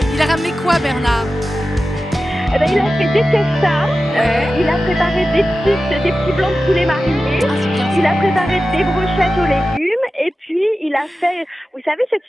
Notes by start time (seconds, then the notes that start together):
0.00 F#1 F#2 C#3 F#3 A3 C#4 A4, kick, open hi-hat
0.37 F#2 C#3 F#3, open hi-hat
0.72 D2 F#2 C#3 F#3, snare, open hi-hat
0.89 C#3 F#3
1.06 G1 G2 D3 G3 B3 D4 B4, kick, open hi-hat
1.24 D3 G3
1.42 open hi-hat
1.60 D3 G3
1.77 G2 D3 G3, kick, open hi-hat
1.94 D3 G3, snare
2.12 E1 E2 B2 E3 G#3 B3 E4 F#5, snare, open hi-hat
2.31 F#2
2.47 E2 B2 E3, kick
2.65 D2 B2 E3, snare
2.83 D2 D3 F#3 D4 E4 A4 E5
3.18 D3
3.54 A3 D5
3.89 E4
4.24 D2 D3 B4
4.60 A1 A3
4.95 E4 E5
5.29 D3
5.64 C2 C3 G3 C5 D5
5.99 E3
6.36 G3 C5
6.70 D4
7.05 C2 E3 A4
7.41 G2 G3
7.76 D4 G5
8.10 E3
8.46 A1 A2 A3 C#4 C#5 F#5
8.82 E3
9.17 A3 G5
9.52 C#4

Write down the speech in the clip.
Il a ramené quoi Bernard? Eh ben, il a fait des keftas, Ouais. euh, il a préparé des petites, des petits blancs de poulet marinés. Ah c'est bien ça. Il a préparé des brochettes aux légumes et puis il a fait, vous savez, cette